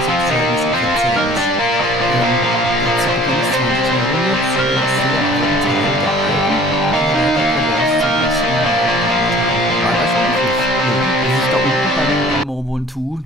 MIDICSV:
0, 0, Header, 1, 3, 480
1, 0, Start_track
1, 0, Tempo, 428571
1, 93, Time_signature, 4, 2, 24, 8
1, 13926, End_track
2, 0, Start_track
2, 0, Title_t, "Lead electric guitar"
2, 0, Program_c, 0, 29
2, 1302, Note_on_c, 0, 70, 82
2, 1365, Note_off_c, 0, 70, 0
2, 1536, Note_on_c, 0, 74, 99
2, 2006, Note_off_c, 0, 74, 0
2, 2019, Note_on_c, 0, 74, 98
2, 2486, Note_on_c, 0, 77, 113
2, 2509, Note_off_c, 0, 74, 0
2, 2838, Note_off_c, 0, 77, 0
2, 2852, Note_on_c, 0, 77, 105
2, 3340, Note_on_c, 0, 74, 104
2, 3345, Note_off_c, 0, 77, 0
2, 3451, Note_off_c, 0, 74, 0
2, 3456, Note_on_c, 0, 72, 99
2, 3823, Note_off_c, 0, 72, 0
2, 3836, Note_on_c, 0, 74, 91
2, 3959, Note_off_c, 0, 74, 0
2, 3959, Note_on_c, 0, 72, 88
2, 4424, Note_off_c, 0, 72, 0
2, 5140, Note_on_c, 0, 70, 82
2, 5357, Note_off_c, 0, 70, 0
2, 5402, Note_on_c, 0, 74, 100
2, 5609, Note_off_c, 0, 74, 0
2, 5623, Note_on_c, 0, 74, 86
2, 5839, Note_off_c, 0, 74, 0
2, 5880, Note_on_c, 0, 74, 105
2, 6338, Note_on_c, 0, 77, 103
2, 6357, Note_off_c, 0, 74, 0
2, 6700, Note_off_c, 0, 77, 0
2, 6713, Note_on_c, 0, 77, 103
2, 6790, Note_off_c, 0, 77, 0
2, 6794, Note_on_c, 0, 79, 110
2, 7273, Note_off_c, 0, 79, 0
2, 7286, Note_on_c, 0, 79, 104
2, 7754, Note_off_c, 0, 79, 0
2, 7759, Note_on_c, 0, 77, 110
2, 8733, Note_on_c, 0, 75, 115
2, 8751, Note_off_c, 0, 77, 0
2, 8976, Note_off_c, 0, 75, 0
2, 8992, Note_on_c, 0, 70, 81
2, 9223, Note_on_c, 0, 74, 96
2, 9226, Note_off_c, 0, 70, 0
2, 9685, Note_off_c, 0, 74, 0
2, 9698, Note_on_c, 0, 74, 95
2, 9939, Note_off_c, 0, 74, 0
2, 9956, Note_on_c, 0, 74, 84
2, 10188, Note_off_c, 0, 74, 0
2, 10197, Note_on_c, 0, 77, 88
2, 10540, Note_off_c, 0, 77, 0
2, 10554, Note_on_c, 0, 77, 95
2, 10988, Note_off_c, 0, 77, 0
2, 11016, Note_on_c, 0, 74, 98
2, 11136, Note_off_c, 0, 74, 0
2, 11136, Note_on_c, 0, 72, 91
2, 11473, Note_off_c, 0, 72, 0
2, 11477, Note_on_c, 0, 74, 89
2, 11581, Note_off_c, 0, 74, 0
2, 11585, Note_on_c, 0, 72, 89
2, 12043, Note_off_c, 0, 72, 0
2, 12865, Note_on_c, 0, 72, 82
2, 13083, Note_off_c, 0, 72, 0
2, 13100, Note_on_c, 0, 74, 92
2, 13321, Note_off_c, 0, 74, 0
2, 13352, Note_on_c, 0, 74, 94
2, 13561, Note_off_c, 0, 74, 0
2, 13574, Note_on_c, 0, 74, 103
2, 13926, Note_off_c, 0, 74, 0
2, 13926, End_track
3, 0, Start_track
3, 0, Title_t, "Overdriven electric guitar"
3, 0, Program_c, 1, 29
3, 95, Note_on_c, 1, 53, 100
3, 102, Note_on_c, 1, 60, 99
3, 109, Note_on_c, 1, 65, 103
3, 326, Note_off_c, 1, 53, 0
3, 330, Note_off_c, 1, 60, 0
3, 334, Note_off_c, 1, 65, 0
3, 336, Note_on_c, 1, 51, 90
3, 343, Note_on_c, 1, 58, 103
3, 347, Note_on_c, 1, 63, 114
3, 807, Note_off_c, 1, 51, 0
3, 811, Note_off_c, 1, 58, 0
3, 812, Note_off_c, 1, 63, 0
3, 816, Note_on_c, 1, 53, 83
3, 819, Note_on_c, 1, 60, 92
3, 828, Note_on_c, 1, 65, 93
3, 1047, Note_off_c, 1, 53, 0
3, 1048, Note_off_c, 1, 60, 0
3, 1053, Note_off_c, 1, 65, 0
3, 1066, Note_on_c, 1, 58, 99
3, 1073, Note_on_c, 1, 65, 95
3, 1075, Note_on_c, 1, 70, 102
3, 1292, Note_off_c, 1, 58, 0
3, 1296, Note_off_c, 1, 65, 0
3, 1297, Note_off_c, 1, 70, 0
3, 1298, Note_on_c, 1, 51, 96
3, 1307, Note_on_c, 1, 58, 104
3, 1314, Note_on_c, 1, 63, 91
3, 1526, Note_off_c, 1, 58, 0
3, 1528, Note_off_c, 1, 51, 0
3, 1528, Note_off_c, 1, 63, 0
3, 1531, Note_on_c, 1, 55, 81
3, 1532, Note_on_c, 1, 62, 80
3, 1535, Note_on_c, 1, 67, 85
3, 1764, Note_off_c, 1, 55, 0
3, 1765, Note_off_c, 1, 62, 0
3, 1766, Note_off_c, 1, 67, 0
3, 1782, Note_on_c, 1, 58, 98
3, 1786, Note_on_c, 1, 65, 100
3, 1787, Note_on_c, 1, 70, 115
3, 2010, Note_off_c, 1, 58, 0
3, 2011, Note_off_c, 1, 65, 0
3, 2012, Note_off_c, 1, 70, 0
3, 2020, Note_on_c, 1, 46, 98
3, 2026, Note_on_c, 1, 53, 110
3, 2032, Note_on_c, 1, 58, 98
3, 2237, Note_off_c, 1, 46, 0
3, 2244, Note_off_c, 1, 53, 0
3, 2249, Note_off_c, 1, 58, 0
3, 2250, Note_on_c, 1, 46, 91
3, 2257, Note_on_c, 1, 53, 92
3, 2263, Note_on_c, 1, 58, 90
3, 2477, Note_off_c, 1, 46, 0
3, 2480, Note_off_c, 1, 53, 0
3, 2488, Note_off_c, 1, 58, 0
3, 2491, Note_on_c, 1, 46, 94
3, 2493, Note_on_c, 1, 53, 89
3, 2501, Note_on_c, 1, 58, 93
3, 2708, Note_off_c, 1, 46, 0
3, 2716, Note_off_c, 1, 53, 0
3, 2721, Note_off_c, 1, 58, 0
3, 2722, Note_on_c, 1, 46, 85
3, 2729, Note_on_c, 1, 53, 81
3, 2734, Note_on_c, 1, 58, 82
3, 2951, Note_off_c, 1, 53, 0
3, 2951, Note_off_c, 1, 58, 0
3, 2952, Note_off_c, 1, 46, 0
3, 2964, Note_on_c, 1, 53, 111
3, 2964, Note_on_c, 1, 58, 117
3, 2965, Note_on_c, 1, 46, 106
3, 3190, Note_off_c, 1, 46, 0
3, 3190, Note_off_c, 1, 53, 0
3, 3197, Note_off_c, 1, 58, 0
3, 3203, Note_on_c, 1, 53, 91
3, 3204, Note_on_c, 1, 46, 94
3, 3211, Note_on_c, 1, 58, 92
3, 3421, Note_off_c, 1, 46, 0
3, 3431, Note_off_c, 1, 53, 0
3, 3433, Note_off_c, 1, 58, 0
3, 3435, Note_on_c, 1, 46, 88
3, 3444, Note_on_c, 1, 53, 91
3, 3446, Note_on_c, 1, 58, 101
3, 3665, Note_off_c, 1, 46, 0
3, 3671, Note_off_c, 1, 53, 0
3, 3679, Note_on_c, 1, 46, 75
3, 3680, Note_off_c, 1, 58, 0
3, 3685, Note_on_c, 1, 53, 85
3, 3694, Note_on_c, 1, 58, 90
3, 3909, Note_off_c, 1, 46, 0
3, 3913, Note_off_c, 1, 53, 0
3, 3917, Note_off_c, 1, 58, 0
3, 3929, Note_on_c, 1, 48, 99
3, 3932, Note_on_c, 1, 55, 93
3, 3940, Note_on_c, 1, 60, 105
3, 4135, Note_off_c, 1, 48, 0
3, 4145, Note_off_c, 1, 55, 0
3, 4145, Note_off_c, 1, 60, 0
3, 4149, Note_on_c, 1, 48, 92
3, 4149, Note_on_c, 1, 55, 90
3, 4158, Note_on_c, 1, 60, 97
3, 4383, Note_off_c, 1, 48, 0
3, 4391, Note_off_c, 1, 60, 0
3, 4393, Note_off_c, 1, 55, 0
3, 4396, Note_on_c, 1, 48, 91
3, 4397, Note_on_c, 1, 55, 88
3, 4404, Note_on_c, 1, 60, 91
3, 4607, Note_off_c, 1, 48, 0
3, 4616, Note_off_c, 1, 60, 0
3, 4621, Note_on_c, 1, 48, 67
3, 4624, Note_off_c, 1, 55, 0
3, 4629, Note_on_c, 1, 55, 78
3, 4630, Note_on_c, 1, 60, 88
3, 4841, Note_off_c, 1, 48, 0
3, 4845, Note_off_c, 1, 60, 0
3, 4854, Note_off_c, 1, 55, 0
3, 4854, Note_on_c, 1, 48, 107
3, 4859, Note_on_c, 1, 55, 106
3, 4859, Note_on_c, 1, 60, 106
3, 5087, Note_off_c, 1, 48, 0
3, 5093, Note_off_c, 1, 60, 0
3, 5096, Note_off_c, 1, 55, 0
3, 5100, Note_on_c, 1, 48, 90
3, 5100, Note_on_c, 1, 55, 87
3, 5107, Note_on_c, 1, 60, 102
3, 5326, Note_off_c, 1, 48, 0
3, 5333, Note_off_c, 1, 60, 0
3, 5336, Note_off_c, 1, 55, 0
3, 5339, Note_on_c, 1, 48, 93
3, 5341, Note_on_c, 1, 55, 91
3, 5346, Note_on_c, 1, 60, 98
3, 5565, Note_off_c, 1, 48, 0
3, 5575, Note_off_c, 1, 60, 0
3, 5579, Note_on_c, 1, 48, 77
3, 5581, Note_off_c, 1, 55, 0
3, 5585, Note_on_c, 1, 55, 82
3, 5588, Note_on_c, 1, 60, 86
3, 5818, Note_off_c, 1, 48, 0
3, 5823, Note_off_c, 1, 60, 0
3, 5827, Note_on_c, 1, 43, 105
3, 5830, Note_on_c, 1, 50, 103
3, 5833, Note_off_c, 1, 55, 0
3, 5837, Note_on_c, 1, 55, 109
3, 6055, Note_off_c, 1, 43, 0
3, 6057, Note_off_c, 1, 50, 0
3, 6067, Note_off_c, 1, 55, 0
3, 6068, Note_on_c, 1, 43, 96
3, 6071, Note_on_c, 1, 50, 86
3, 6072, Note_on_c, 1, 55, 102
3, 6303, Note_off_c, 1, 43, 0
3, 6309, Note_off_c, 1, 50, 0
3, 6316, Note_on_c, 1, 43, 104
3, 6323, Note_off_c, 1, 55, 0
3, 6323, Note_on_c, 1, 50, 84
3, 6328, Note_on_c, 1, 55, 101
3, 6525, Note_off_c, 1, 43, 0
3, 6539, Note_off_c, 1, 50, 0
3, 6539, Note_on_c, 1, 43, 79
3, 6545, Note_off_c, 1, 55, 0
3, 6549, Note_on_c, 1, 55, 100
3, 6552, Note_on_c, 1, 50, 69
3, 6777, Note_off_c, 1, 43, 0
3, 6779, Note_off_c, 1, 50, 0
3, 6790, Note_off_c, 1, 55, 0
3, 6790, Note_on_c, 1, 43, 103
3, 6792, Note_on_c, 1, 50, 124
3, 6803, Note_on_c, 1, 55, 113
3, 7019, Note_off_c, 1, 43, 0
3, 7028, Note_off_c, 1, 50, 0
3, 7032, Note_on_c, 1, 43, 76
3, 7036, Note_off_c, 1, 55, 0
3, 7042, Note_on_c, 1, 50, 91
3, 7049, Note_on_c, 1, 55, 90
3, 7260, Note_off_c, 1, 43, 0
3, 7265, Note_off_c, 1, 50, 0
3, 7270, Note_off_c, 1, 55, 0
3, 7274, Note_on_c, 1, 43, 91
3, 7279, Note_on_c, 1, 50, 96
3, 7283, Note_on_c, 1, 55, 90
3, 7504, Note_off_c, 1, 43, 0
3, 7506, Note_off_c, 1, 50, 0
3, 7509, Note_off_c, 1, 55, 0
3, 7517, Note_on_c, 1, 43, 92
3, 7520, Note_on_c, 1, 50, 95
3, 7522, Note_on_c, 1, 55, 92
3, 7747, Note_off_c, 1, 43, 0
3, 7749, Note_off_c, 1, 50, 0
3, 7750, Note_off_c, 1, 55, 0
3, 7754, Note_on_c, 1, 51, 106
3, 7763, Note_on_c, 1, 63, 108
3, 7764, Note_on_c, 1, 58, 109
3, 7984, Note_off_c, 1, 51, 0
3, 7996, Note_off_c, 1, 63, 0
3, 7997, Note_off_c, 1, 58, 0
3, 7998, Note_on_c, 1, 51, 87
3, 8002, Note_on_c, 1, 58, 87
3, 8009, Note_on_c, 1, 63, 105
3, 8232, Note_off_c, 1, 51, 0
3, 8242, Note_off_c, 1, 63, 0
3, 8243, Note_off_c, 1, 58, 0
3, 8246, Note_on_c, 1, 51, 83
3, 8247, Note_on_c, 1, 58, 104
3, 8256, Note_on_c, 1, 63, 100
3, 8462, Note_off_c, 1, 51, 0
3, 8472, Note_off_c, 1, 63, 0
3, 8475, Note_on_c, 1, 51, 65
3, 8476, Note_off_c, 1, 58, 0
3, 8480, Note_on_c, 1, 58, 93
3, 8486, Note_on_c, 1, 63, 96
3, 8696, Note_off_c, 1, 51, 0
3, 8696, Note_off_c, 1, 58, 0
3, 8701, Note_off_c, 1, 63, 0
3, 8709, Note_on_c, 1, 58, 101
3, 8710, Note_on_c, 1, 51, 99
3, 8714, Note_on_c, 1, 63, 111
3, 8950, Note_off_c, 1, 58, 0
3, 8951, Note_off_c, 1, 51, 0
3, 8954, Note_off_c, 1, 63, 0
3, 8963, Note_on_c, 1, 58, 100
3, 8965, Note_on_c, 1, 51, 82
3, 8967, Note_on_c, 1, 63, 95
3, 9181, Note_off_c, 1, 51, 0
3, 9187, Note_off_c, 1, 58, 0
3, 9192, Note_off_c, 1, 63, 0
3, 9195, Note_on_c, 1, 51, 87
3, 9201, Note_on_c, 1, 58, 96
3, 9205, Note_on_c, 1, 63, 101
3, 9426, Note_off_c, 1, 51, 0
3, 9431, Note_off_c, 1, 63, 0
3, 9435, Note_off_c, 1, 58, 0
3, 9439, Note_on_c, 1, 51, 83
3, 9445, Note_on_c, 1, 63, 95
3, 9449, Note_on_c, 1, 58, 92
3, 9668, Note_off_c, 1, 51, 0
3, 9671, Note_off_c, 1, 63, 0
3, 9673, Note_off_c, 1, 58, 0
3, 9674, Note_on_c, 1, 46, 90
3, 9679, Note_on_c, 1, 53, 104
3, 9687, Note_on_c, 1, 58, 111
3, 9908, Note_off_c, 1, 46, 0
3, 9912, Note_off_c, 1, 53, 0
3, 9916, Note_off_c, 1, 58, 0
3, 9921, Note_on_c, 1, 46, 94
3, 9925, Note_on_c, 1, 53, 89
3, 9930, Note_on_c, 1, 58, 97
3, 10147, Note_off_c, 1, 46, 0
3, 10151, Note_off_c, 1, 53, 0
3, 10156, Note_off_c, 1, 58, 0
3, 10160, Note_on_c, 1, 46, 85
3, 10164, Note_on_c, 1, 53, 93
3, 10170, Note_on_c, 1, 58, 103
3, 10393, Note_off_c, 1, 46, 0
3, 10397, Note_off_c, 1, 53, 0
3, 10398, Note_off_c, 1, 58, 0
3, 10406, Note_on_c, 1, 46, 82
3, 10410, Note_on_c, 1, 53, 78
3, 10412, Note_on_c, 1, 58, 89
3, 10621, Note_off_c, 1, 46, 0
3, 10624, Note_off_c, 1, 53, 0
3, 10633, Note_off_c, 1, 58, 0
3, 10634, Note_on_c, 1, 46, 115
3, 10637, Note_on_c, 1, 53, 100
3, 10647, Note_on_c, 1, 58, 99
3, 10855, Note_off_c, 1, 53, 0
3, 10856, Note_off_c, 1, 46, 0
3, 10865, Note_off_c, 1, 58, 0
3, 10868, Note_on_c, 1, 53, 99
3, 10869, Note_on_c, 1, 46, 90
3, 10879, Note_on_c, 1, 58, 95
3, 11107, Note_off_c, 1, 46, 0
3, 11111, Note_off_c, 1, 53, 0
3, 11113, Note_off_c, 1, 58, 0
3, 11121, Note_on_c, 1, 46, 92
3, 11125, Note_on_c, 1, 53, 99
3, 11126, Note_on_c, 1, 58, 105
3, 11351, Note_off_c, 1, 53, 0
3, 11352, Note_off_c, 1, 46, 0
3, 11353, Note_off_c, 1, 58, 0
3, 11364, Note_on_c, 1, 53, 91
3, 11366, Note_on_c, 1, 46, 93
3, 11366, Note_on_c, 1, 58, 91
3, 11592, Note_off_c, 1, 46, 0
3, 11592, Note_off_c, 1, 53, 0
3, 11593, Note_off_c, 1, 58, 0
3, 11610, Note_on_c, 1, 48, 106
3, 11615, Note_on_c, 1, 55, 117
3, 11621, Note_on_c, 1, 60, 101
3, 11843, Note_off_c, 1, 48, 0
3, 11850, Note_off_c, 1, 60, 0
3, 11854, Note_off_c, 1, 55, 0
3, 11857, Note_on_c, 1, 48, 88
3, 11858, Note_on_c, 1, 55, 82
3, 11864, Note_on_c, 1, 60, 108
3, 12082, Note_off_c, 1, 48, 0
3, 12089, Note_off_c, 1, 60, 0
3, 12095, Note_off_c, 1, 55, 0
3, 12095, Note_on_c, 1, 48, 86
3, 12100, Note_on_c, 1, 55, 101
3, 12102, Note_on_c, 1, 60, 110
3, 12321, Note_off_c, 1, 48, 0
3, 12331, Note_off_c, 1, 60, 0
3, 12333, Note_off_c, 1, 55, 0
3, 12335, Note_on_c, 1, 48, 86
3, 12337, Note_on_c, 1, 55, 95
3, 12344, Note_on_c, 1, 60, 95
3, 12561, Note_off_c, 1, 48, 0
3, 12570, Note_off_c, 1, 60, 0
3, 12574, Note_on_c, 1, 48, 108
3, 12576, Note_off_c, 1, 55, 0
3, 12580, Note_on_c, 1, 55, 110
3, 12583, Note_on_c, 1, 60, 107
3, 12788, Note_off_c, 1, 48, 0
3, 12798, Note_off_c, 1, 60, 0
3, 12801, Note_on_c, 1, 48, 80
3, 12811, Note_off_c, 1, 55, 0
3, 12811, Note_on_c, 1, 60, 102
3, 12815, Note_on_c, 1, 55, 94
3, 13037, Note_off_c, 1, 48, 0
3, 13044, Note_off_c, 1, 60, 0
3, 13049, Note_off_c, 1, 55, 0
3, 13050, Note_on_c, 1, 48, 84
3, 13053, Note_on_c, 1, 55, 87
3, 13058, Note_on_c, 1, 60, 105
3, 13265, Note_off_c, 1, 48, 0
3, 13277, Note_off_c, 1, 60, 0
3, 13278, Note_on_c, 1, 48, 87
3, 13284, Note_off_c, 1, 55, 0
3, 13288, Note_on_c, 1, 55, 94
3, 13290, Note_on_c, 1, 60, 98
3, 13509, Note_off_c, 1, 48, 0
3, 13515, Note_off_c, 1, 60, 0
3, 13532, Note_on_c, 1, 43, 114
3, 13538, Note_off_c, 1, 55, 0
3, 13539, Note_on_c, 1, 50, 112
3, 13542, Note_on_c, 1, 55, 109
3, 13751, Note_off_c, 1, 43, 0
3, 13759, Note_off_c, 1, 50, 0
3, 13761, Note_off_c, 1, 55, 0
3, 13765, Note_on_c, 1, 43, 94
3, 13773, Note_on_c, 1, 50, 100
3, 13774, Note_on_c, 1, 55, 90
3, 13926, Note_off_c, 1, 43, 0
3, 13926, Note_off_c, 1, 50, 0
3, 13926, Note_off_c, 1, 55, 0
3, 13926, End_track
0, 0, End_of_file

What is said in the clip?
sozusagen des Ich-Erzählers, ähm, der zu Beginn des 20. Jahrhunderts einen sehr alten Teil der Alpen in der Nähe der Provence zum ersten Mal bewandert hatte. We weißt du, wo das ist? Nee. Das ist da unten beim, beim Mont Ventoux.